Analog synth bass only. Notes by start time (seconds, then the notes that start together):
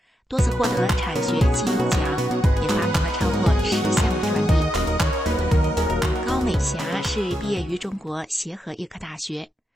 0.39 B1
0.64 B2
0.77 B2
0.90 B1
1.15 B2
1.28 B2
1.41 B1
1.67 B2
1.79 B2
1.92 B1
2.18 B2
2.31 B2
2.44 G#1
2.69 G#2
2.82 G#2
2.95 G#1
3.21 G#2
3.33 G#2
3.46 G#1
3.72 G#2
3.85 G#2
3.98 G#1
4.23 G#2
4.36 G#2
4.49 D#2
4.74 D#1
4.87 D#1
5.00 D#2
5.26 D#1
5.38 D#1
5.51 D#2
5.77 D#1
5.90 D#1
6.03 D#2
6.28 D#1
6.41 D#1
6.54 C#2
6.80 C#3
6.92 C#3
7.05 C#2
7.31 C#3
7.44 C#3
7.57 C#2
7.82 C#3
7.95 C#3
8.08 C#2
8.33 C#3
8.46 C#3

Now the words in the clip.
多次获得产学绩优奖，也发明了超过十项的专利。高美霞是毕业于中国协和医科大学，